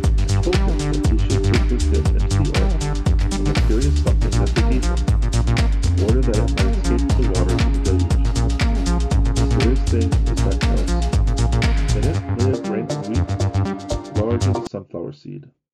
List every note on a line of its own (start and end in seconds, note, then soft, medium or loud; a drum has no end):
0.00 0.08 G2 loud
0.00 4.07 D4 medium
0.00 4.07 G4 medium
0.00 4.07 F5 medium
0.00 4.07 A#5 medium
0.00 kick loud
0.00 closed hi-hat medium
0.00 shaker medium
0.04 shekere medium
0.17 0.24 G2 medium
0.17 snare medium
0.17 closed hi-hat soft
0.17 shekere soft
0.28 0.49 G1 medium
0.28 0.41 G2 loud
0.28 open hi-hat loud
0.28 shekere loud
0.28 shaker medium
0.42 snare soft
0.42 closed hi-hat medium
0.42 shekere soft
0.54 0.70 G3 loud
0.54 kick loud
0.54 snare loud
0.54 clap loud
0.54 closed hi-hat medium
0.54 shekere medium
0.54 shaker medium
0.68 0.74 D3 loud
0.68 snare medium
0.68 closed hi-hat soft
0.79 0.99 G1 medium
0.79 0.91 D3 medium
0.79 open hi-hat loud
0.79 shekere medium
0.79 shaker medium
0.93 closed hi-hat medium
0.93 shekere soft
1.04 1.12 F2 loud
1.04 kick loud
1.04 closed hi-hat medium
1.04 shaker medium
1.04 shekere medium
1.19 1.25 G2 medium
1.19 closed hi-hat soft
1.19 shekere soft
1.29 1.50 G1 medium
1.29 1.38 G2 loud
1.29 snare soft
1.29 open hi-hat loud
1.29 shaker medium
1.29 shekere loud
1.44 1.53 G2 loud
1.44 closed hi-hat medium
1.44 shekere soft
1.55 1.63 G3 loud
1.55 kick loud
1.55 snare loud
1.55 clap loud
1.55 closed hi-hat medium
1.55 shekere medium
1.55 shaker medium
1.69 closed hi-hat soft
1.80 2.00 D2 loud
1.80 open hi-hat loud
1.80 shekere medium
1.80 shaker medium
1.94 snare soft
1.94 closed hi-hat soft
1.94 shekere soft
2.05 2.10 G2 loud
2.05 kick loud
2.05 closed hi-hat medium
2.05 shaker medium
2.05 shekere soft
2.19 2.26 G2 medium
2.19 closed hi-hat soft
2.19 shekere soft
2.31 2.51 G1 medium
2.31 2.42 G2 loud
2.31 open hi-hat loud
2.31 shekere loud
2.31 shaker medium
2.45 closed hi-hat soft
2.45 shekere soft
2.55 2.72 G3 loud
2.55 kick loud
2.55 snare loud
2.55 clap loud
2.55 closed hi-hat medium
2.55 shaker medium
2.55 shekere medium
2.70 2.76 D3 loud
2.70 closed hi-hat soft
2.70 shekere soft
2.81 3.01 G1 medium
2.81 2.93 D3 medium
2.81 open hi-hat loud
2.81 shekere medium
2.81 shaker medium
2.95 closed hi-hat soft
2.95 shekere soft
3.06 3.14 F2 loud
3.06 kick loud
3.06 closed hi-hat medium
3.06 shaker medium
3.06 shekere medium
3.20 3.27 G2 medium
3.20 clap soft
3.20 closed hi-hat soft
3.20 shekere soft
3.31 3.51 G1 loud
3.31 3.36 G3 loud
3.31 open hi-hat loud
3.31 shaker medium
3.31 shekere loud
3.46 3.52 D3 medium
3.46 snare soft
3.46 closed hi-hat soft
3.46 shekere soft
3.56 3.69 A#2 medium
3.56 kick loud
3.56 snare loud
3.56 clap loud
3.56 closed hi-hat medium
3.56 open hi-hat medium
3.56 shekere medium
3.71 closed hi-hat soft
3.71 shekere soft
3.81 4.02 D2 loud
3.81 open hi-hat medium
3.81 shekere medium
3.81 shaker medium
3.96 closed hi-hat soft
3.96 shekere soft
4.07 4.12 A#2 loud
4.07 12.14 C#4 medium
4.07 kick loud
4.07 closed hi-hat medium
4.07 shaker medium
4.07 shekere medium
4.21 4.28 A#2 medium
4.21 snare medium
4.21 closed hi-hat soft
4.21 shekere soft
4.26 12.14 G#4 medium
4.32 4.52 A#1 medium
4.32 4.44 A#2 loud
4.32 open hi-hat loud
4.32 shaker medium
4.32 shekere loud
4.46 snare soft
4.46 closed hi-hat soft
4.46 shekere soft
4.57 4.73 A#3 loud
4.57 kick loud
4.57 snare loud
4.57 clap loud
4.57 closed hi-hat medium
4.57 shekere soft
4.57 shaker medium
4.66 14.67 F5 medium
4.72 4.78 F3 loud
4.72 snare medium
4.72 closed hi-hat soft
4.82 5.03 A#1 medium
4.82 4.95 F3 medium
4.82 open hi-hat medium
4.82 shaker medium
4.82 shekere medium
4.97 closed hi-hat soft
4.97 shekere soft
5.08 5.16 G#2 loud
5.08 kick loud
5.08 closed hi-hat medium
5.08 shekere medium
5.08 shaker medium
5.13 9.26 A#5 medium
5.22 5.28 A#2 medium
5.22 closed hi-hat soft
5.22 shekere soft
5.33 5.53 A#1 loud
5.33 5.41 A#2 loud
5.33 snare soft
5.33 open hi-hat loud
5.33 shaker medium
5.33 shekere loud
5.47 5.57 A#2 loud
5.47 closed hi-hat soft
5.47 shekere soft
5.58 5.66 A#3 loud
5.58 kick loud
5.58 snare loud
5.58 clap loud
5.58 closed hi-hat medium
5.58 shaker medium
5.58 shekere medium
5.72 closed hi-hat soft
5.83 5.88 A#1 loud
5.83 6.04 F2 loud
5.83 open hi-hat medium
5.83 shekere loud
5.83 shaker medium
5.98 snare medium
5.98 closed hi-hat soft
5.98 shekere soft
6.08 6.14 A#2 loud
6.08 kick loud
6.08 closed hi-hat medium
6.08 shaker medium
6.08 shekere medium
6.23 6.29 A#2 medium
6.23 closed hi-hat soft
6.23 shekere soft
6.34 6.54 A#1 medium
6.34 6.46 A#2 loud
6.34 open hi-hat loud
6.34 shekere medium
6.34 shaker medium
6.48 closed hi-hat soft
6.48 shekere soft
6.59 6.75 A#3 loud
6.59 kick loud
6.59 snare loud
6.59 clap loud
6.59 closed hi-hat medium
6.59 shaker medium
6.59 shekere soft
6.73 6.80 F3 loud
6.73 closed hi-hat soft
6.84 7.04 A#1 medium
6.84 6.96 F3 medium
6.84 open hi-hat medium
6.84 shaker medium
6.84 shekere medium
6.99 closed hi-hat soft
6.99 shekere soft
7.09 7.17 G#2 loud
7.09 kick loud
7.09 snare loud
7.09 closed hi-hat medium
7.09 shekere soft
7.09 shaker medium
7.23 7.30 A#2 medium
7.23 clap soft
7.23 closed hi-hat soft
7.23 shekere soft
7.35 7.55 A#1 loud
7.35 7.43 A#2 loud
7.35 open hi-hat loud
7.35 shaker medium
7.35 shekere medium
7.49 7.58 A#2 loud
7.49 snare medium
7.49 closed hi-hat medium
7.49 shekere soft
7.49 shaker medium
7.60 7.68 A#3 loud
7.60 kick loud
7.60 clap loud
7.60 closed hi-hat medium
7.60 shekere soft
7.74 closed hi-hat soft
7.74 shaker medium
7.85 7.90 A#1 medium
7.85 8.05 F2 loud
7.85 open hi-hat medium
7.85 shaker medium
7.85 shekere medium
7.99 closed hi-hat medium
7.99 shekere soft
8.10 8.15 A#2 loud
8.10 kick loud
8.10 closed hi-hat medium
8.10 shekere soft
8.10 shaker medium
8.25 8.31 A#2 medium
8.25 snare medium
8.25 closed hi-hat soft
8.25 shekere soft
8.35 8.56 A#1 loud
8.35 8.47 A#2 loud
8.35 open hi-hat loud
8.35 shaker medium
8.35 shekere medium
8.49 snare soft
8.49 closed hi-hat medium
8.49 shekere soft
8.61 8.77 A#3 loud
8.61 kick loud
8.61 snare loud
8.61 clap loud
8.61 closed hi-hat medium
8.61 shekere medium
8.61 shaker medium
8.75 8.81 F3 loud
8.75 snare medium
8.75 closed hi-hat soft
8.86 9.06 A#1 medium
8.86 8.98 F3 medium
8.86 open hi-hat medium
8.86 shekere medium
8.86 shaker medium
9.00 closed hi-hat medium
9.00 shekere soft
9.09 9.19 G#2 loud
9.09 12.14 G#5 medium
9.09 kick loud
9.09 closed hi-hat medium
9.09 shekere medium
9.09 shaker medium
9.25 9.32 A#2 medium
9.25 closed hi-hat soft
9.25 shekere soft
9.36 9.56 A#1 loud
9.36 9.44 A#2 loud
9.36 snare medium
9.36 open hi-hat loud
9.36 shaker medium
9.36 shekere medium
9.51 9.60 A#2 loud
9.51 snare soft
9.51 closed hi-hat medium
9.51 shekere soft
9.61 9.70 A#3 loud
9.61 kick loud
9.61 clap loud
9.61 closed hi-hat medium
9.61 shaker medium
9.61 shekere soft
9.76 closed hi-hat soft
9.86 9.92 A#1 loud
9.86 10.07 F2 loud
9.86 open hi-hat medium
9.86 shaker medium
9.86 shekere medium
10.01 closed hi-hat medium
10.01 shekere soft
10.12 10.17 A#2 loud
10.12 kick loud
10.12 snare soft
10.12 closed hi-hat medium
10.12 shekere soft
10.12 shaker medium
10.26 10.33 A#2 medium
10.26 closed hi-hat soft
10.26 shekere soft
10.37 10.57 A#1 medium
10.37 10.49 A#2 loud
10.37 snare loud
10.37 open hi-hat loud
10.37 shaker medium
10.37 shekere medium
10.51 closed hi-hat medium
10.51 shekere soft
10.62 10.78 A#3 loud
10.62 kick loud
10.62 snare loud
10.62 clap loud
10.62 closed hi-hat medium
10.62 shaker medium
10.62 shekere soft
10.77 10.83 F3 loud
10.77 snare loud
10.77 closed hi-hat soft
10.77 shekere soft
10.77 shaker medium
10.87 11.08 A#1 medium
10.87 11.00 F3 medium
10.87 open hi-hat medium
10.87 shaker medium
10.87 shekere medium
11.02 snare medium
11.02 closed hi-hat medium
11.02 shekere soft
11.13 11.21 G#2 loud
11.13 kick loud
11.13 closed hi-hat medium
11.13 shekere medium
11.13 shaker medium
11.27 11.33 A#2 medium
11.27 closed hi-hat soft
11.27 shekere soft
11.37 11.58 A#1 loud
11.37 11.46 A#2 loud
11.37 open hi-hat loud
11.37 shekere medium
11.52 11.62 A#2 loud
11.52 closed hi-hat medium
11.52 shekere soft
11.63 11.71 A#3 loud
11.63 kick loud
11.63 snare medium
11.63 clap loud
11.63 closed hi-hat medium
11.63 shekere soft
11.63 shaker medium
11.77 snare soft
11.77 closed hi-hat soft
11.77 high tom medium
11.77 shekere soft
11.89 12.09 G#1 medium
11.89 11.93 A#1 loud
11.89 open hi-hat medium
11.89 mid tom medium
11.89 shaker medium
11.89 shekere medium
12.02 snare loud
12.02 closed hi-hat medium
12.02 mid tom medium
12.02 shekere soft
12.02 shaker medium
12.14 12.19 G2 loud
12.14 14.67 D4 medium
12.14 shekere soft
12.28 12.34 G2 medium
12.39 12.51 G2 medium
12.39 14.67 G4 medium
12.39 shekere medium
12.52 12.62 F4 medium
12.52 12.62 G4 medium
12.52 12.62 A#4 medium
12.52 12.62 D5 medium
12.52 14.67 A#5 medium
12.52 shekere soft
12.64 12.80 G3 medium
12.64 shekere soft
12.78 12.85 D3 loud
12.89 13.01 D3 medium
12.89 13.07 F4 medium
12.89 13.07 G4 medium
12.89 13.07 A#4 medium
12.89 13.07 D5 medium
12.89 shekere medium
13.04 shekere soft
13.14 13.23 F2 loud
13.14 shekere medium
13.29 13.35 G2 medium
13.29 shekere soft
13.40 13.48 G2 loud
13.40 13.57 F4 medium
13.40 13.57 G4 medium
13.40 13.57 A#4 medium
13.40 13.57 D5 medium
13.40 shekere medium
13.54 13.63 G2 loud
13.54 shekere soft
13.65 13.73 G3 loud
13.65 shekere soft
13.80 shekere soft
13.90 13.95 G1 medium
13.90 14.02 F4 medium
13.90 14.02 G4 medium
13.90 14.02 A#4 medium
13.90 14.02 D5 medium
13.90 shekere medium
14.05 shekere soft
14.16 14.20 G2 loud
14.16 shekere soft
14.30 14.36 G2 medium
14.41 14.53 G2 medium
14.41 shekere loud
14.55 14.64 F4 medium
14.55 14.64 G4 medium
14.55 14.64 A#4 medium
14.55 14.64 D5 loud
14.55 shekere soft